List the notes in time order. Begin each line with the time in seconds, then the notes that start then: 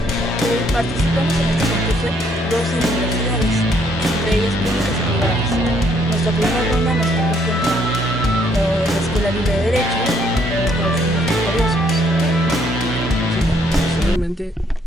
0.08 A#1 A#2, ride
0.39 snare, ride
0.69 B1 B2, kick, ride
0.99 E1 E2, kick, ride
1.30 ride
1.59 A1 A2, snare, ride
1.90 E2 E3, kick, ride
2.20 ride
2.51 ride
2.80 B1 B2, ride
2.84 snare
3.12 ride
3.41 A1 A2, kick, ride
3.70 E1 E2, kick, ride
4.02 snare, ride
4.31 G1 G2, kick, ride
4.61 G1 G2, snare
4.79 snare
4.91 E1 E2
5.07 high tom
5.21 B1 B2, mid tom
5.52 A#1 A#2, floor tom
5.66 floor tom
5.82 E1 E2, kick, ride
6.12 ride
6.41 A1 A2 G4, snare, ride
6.56 A4
6.72 E2 E3, kick, ride
6.87 B4
7.02 E5, ride
7.17 G5
7.32 E5, ride
7.62 B1 B2, ride
7.67 snare
7.95 ride
8.24 A1 A2, kick, ride
8.54 E1 E2, kick, ride
8.86 snare, ride
9.15 G1 G2, kick, ride
9.45 E1 E2, kick, ride
9.74 A#1 A#2 G5, ride
10.05 E5, snare, ride
10.20 G5
10.35 B1 B2 E5, kick, ride
10.50 D5
10.66 E1 E2 B4, kick, ride
10.82 D5
10.97 B4, ride
11.15 A#4
11.27 A1 A2 A4, snare, ride
11.44 G4
11.57 E2 E3 A4, kick, ride
11.73 G4
11.89 E4, ride
12.19 E4, ride
12.49 B1 B2, snare, ride
12.81 ride
13.10 A1 A2, kick, ride
13.40 E1 E2, kick, ride
13.71 snare, ride
14.01 G1 G2, kick, ride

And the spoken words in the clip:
Eh, participamos en este concurso 12 universidades, entre ellas públicas y privadas. Nuestra primera ronda nos tocó contra la, la Escuela Libre de Derecho, por lo cual salimos victoriosos. Sí, ah, posteriormente,